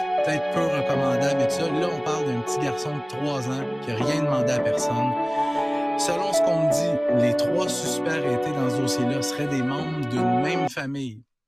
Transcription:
Already playing: F#2 F#3 C#4 F#4 A4 F#5 G#5
0.18 D5
0.54 E2 C#5
0.93 F#2 C#3
1.31 C#4
1.50 F#2
1.69 F#2 F#4
2.08 A4
2.47 F#4
3.62 C#2
4.00 D2 D3 D4 E4 D5
4.39 A3
4.58 D2
4.77 D2 D4 A5
5.16 E4
5.54 D4 G#5
6.33 E5
6.70 A2 D5
7.08 B2 B3 F#4
7.47 F#3
7.66 B2
7.85 B2 D4
8.24 F#4
8.63 D4
9.78 E2
10.16 F#2 F#3 A4 F#5
10.55 C#4

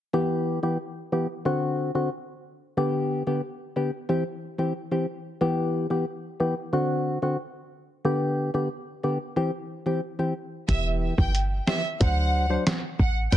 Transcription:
0.13 E3 B3 G4
0.63 E3 B3 G4
1.12 E3 B3 G4
1.45 D3 C4 F#4
1.95 D3 C4 F#4
2.77 D3 B3 G4
3.27 D3 B3 G4
3.76 D3 B3 G4
4.09 E3 C4 G4
4.58 E3 C4 G4
4.91 E3 C4 G4
5.41 E3 B3 G4
5.90 E3 B3 G4
6.40 E3 B3 G4
6.73 D3 C4 F#4
7.22 D3 C4 F#4
8.05 D3 B3 G4
8.54 D3 B3 G4
9.03 D3 B3 G4
9.36 E3 C4 G4
9.86 E3 C4 G4
10.19 E3 C4 G4
10.68 E1 E3 B3 G4 E5, kick, closed hi-hat
11.18 G1 E3 B3 G4 G5, kick
11.35 closed hi-hat
11.67 E3 B3 G4 E5, cross-stick, snare
12.00 D2 F#3 D4 C5 F#5, kick, closed hi-hat
12.50 F#3 D4 C5
12.67 cross-stick, snare, closed hi-hat
12.99 A1 F#5, kick
13.32 G1 G3 D4 B4 G5, kick, closed hi-hat

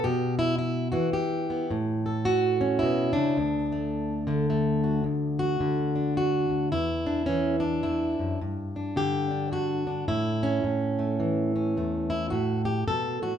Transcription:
0.04 B2 G4
0.39 E4
0.58 E4
0.92 E3 F#4
1.13 G4
1.50 B3
1.71 A2
2.06 A4
2.25 F#4
2.61 C#4
2.79 B2 E4
3.13 C#3 D4
3.37 D2
3.72 A3
4.27 D3 A3
4.50 A3
4.84 F#4
5.04 D2
5.39 F#4
5.60 D3
5.96 D4
6.17 F#4
6.50 D2
6.72 E2 E4
7.06 D4
7.26 E3 C#4
7.60 D4
7.83 E2 E4
8.19 F#2
8.41 G2
8.76 D4
8.96 D3 G4
9.31 D4
9.52 D3 F#4
9.87 D4
10.08 A2 E4
10.43 C#4
10.63 A2
10.99 A3
11.20 E3
11.56 C#4
11.77 E2 A3
12.10 E4
12.30 A2 F#4
12.65 G4
12.88 B2 A4
13.22 A2 F#4

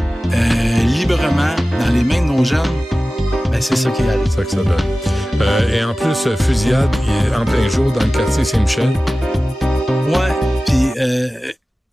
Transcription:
Already playing: F1 A3 C4 D#4 F4 F5 A5 C6 D#6
0.24 F2, closed hi-hat
0.38 A3 C4 D#4 F4, kick
0.51 F1, snare, clap, closed hi-hat
0.77 F2 A3 C4 D#4 G4, kick, closed hi-hat
1.04 C2, closed hi-hat
1.18 A3 C4 D#4 F4
1.31 F2, closed hi-hat
1.58 F2, snare, clap, closed hi-hat
1.71 A3 C4 D#4 F4
1.84 C#2, closed hi-hat
2.11 C2 G3 C4 D#4 G4 D#5 D#6, kick, closed hi-hat
2.38 C3, closed hi-hat
2.52 G3 C4 D#4 G4, kick
2.65 C2, snare, clap, closed hi-hat
2.91 C3 G3 C4 D#4 G4, kick, closed hi-hat
3.18 G1, closed hi-hat
3.32 G3 C4 D#4 G4
3.45 C3, kick, closed hi-hat
3.72 C3, snare, clap, closed hi-hat
3.85 G3 C4 D#4 G4
3.98 G1 G3 B3 D4 G4 D5 B5 D6, open hi-hat
4.26 kick, closed hi-hat
4.52 G2, closed hi-hat
4.66 G3 B3 D4 G4, kick
4.79 G1, snare, clap, closed hi-hat
5.05 G2 G3 B3 D4 G4, kick, closed hi-hat
5.33 D2, closed hi-hat
5.47 G3 B3 D4 G4
5.59 G2, kick, closed hi-hat
6.00 G3 B3 D4 G4
6.40 C2 G3 C4 D#4 G4 D#5 C6 D#6, kick, closed hi-hat, crash, impact, shaker
6.54 shaker
6.66 C3, closed hi-hat, shaker
6.80 G3 C4 D#4 G4, kick, shaker
6.93 C2, snare, clap, closed hi-hat, shaker
7.07 G3 C4 D#4 G4, shaker
7.20 C3, kick, closed hi-hat, shaker
7.35 shaker
7.47 C2 G3 C4 D#4 A4, closed hi-hat, shaker
7.61 shaker
7.73 C3 G3 C4 D#4 G4, kick, closed hi-hat
7.88 shaker
8.00 C2, snare, clap, closed hi-hat, shaker
8.14 G3 C4 D#4 A#4, shaker
8.27 C#2, open hi-hat, shaker
8.42 shaker
8.53 C2 G3 C4 D#4 G4 A#5, kick, closed hi-hat, shaker
8.69 shaker
8.81 C3, closed hi-hat, shaker
8.94 G3 C4 D#4 G4, kick, shaker
9.07 C2, snare, clap, closed hi-hat, shaker
9.21 G3 C4 D#4 F4, shaker
9.34 C3, kick, closed hi-hat, shaker
9.49 shaker
9.61 C2 G3 C4 D#4 G4, closed hi-hat, shaker
9.75 shaker
9.87 C3 G3 C4 D#4 G4 G5, closed hi-hat
10.02 shaker
10.14 C2 F5, snare, clap, closed hi-hat, shaker
10.29 G3 C4 D#4 G4, shaker
10.42 B1 D#5, open hi-hat, shaker
10.56 shaker
10.68 A#1 G3 A#3 D4 G4 D5 D6, kick, closed hi-hat, shaker
10.82 shaker

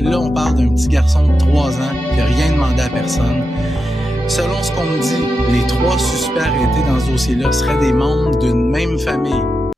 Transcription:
Already playing: E4
0.05 A1 C#3 G3 B3
0.46 C#2
0.86 D2 D3 A3 D4 F#4
1.28 E3 F#3 C4
1.93 muted fingered electric bass stroke
2.11 C2
2.92 E3 F#3 C4, muted fingered electric bass stroke
3.17 B1
3.57 A1
3.73 A1 G4 B4
4.98 G3 B3 C4
5.21 muted fingered electric bass stroke
5.39 B1
5.80 C4 A4
6.04 E4 C5
6.21 D4 B4, muted fingered electric bass stroke
6.45 A1 C4 A4
6.61 B1 E3 F#3 A3 F#4
7.44 B1 A3 D4 F#4 B4
7.68 A4
8.26 E4
9.08 A3 D4 F#4, muted fingered electric bass stroke
9.32 F#1 E4

